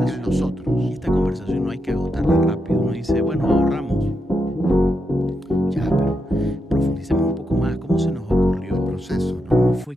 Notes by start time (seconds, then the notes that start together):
0.26 F#1 F#2 D3 F#3 B3 F#4
0.66 B1 B2 D3 F#3 B3 F#4
1.06 F#1 F#2 C#3 F#3 A#3 F#4
1.47 C#2 C#3 F#3 A#3 F#4
1.87 F#1 F#2 C#3 F#3 A#3 F#4
2.13 C#2
2.18 D2
2.23 D#2
2.28 E2 E3 G3 B3 G4
2.68 B1 B2 E3 G3 B3 G4
3.08 E2 E3 G3 B3 G4
3.34 A#1
3.38 B1
3.44 C2
3.49 C#2 C#3 F3 G#3 F4
3.89 G#1 G#2 C#3 F3 G#3 F4
4.30 C#2 C#3 F3 G#3 F4
4.55 D#2
4.60 E2
4.64 F2
4.69 F#1 F#2 C#3 F#3 A#3 F#4
5.09 C#2 C#3 F#3 A#3 F#4
5.50 F#1 F#2 C#3 F#3 A#3 F#4
5.76 A#1
5.81 B1
5.85 C2
5.90 C#2 C#3 E3 G#3 C#4 G#4
6.30 G#1 G#2 E3 G#3 C#4 G#4
6.70 C#2 C#3 E3 G#3 C#4 G#4
7.10 E2 E3 G3 B3 G4
7.50 B1 B2 E3 G3 B3 G4
7.89 E2 E3 G3 B3 G4
8.30 F#1 F#2 C#3 F#3 A#3 F#4
8.70 C#2 C#3 F#3 A#3 F#4
9.10 F#1 F#2 C#3 F#3 A#3 F#4
9.50 B1 B2 D3 F#3 B3 F#4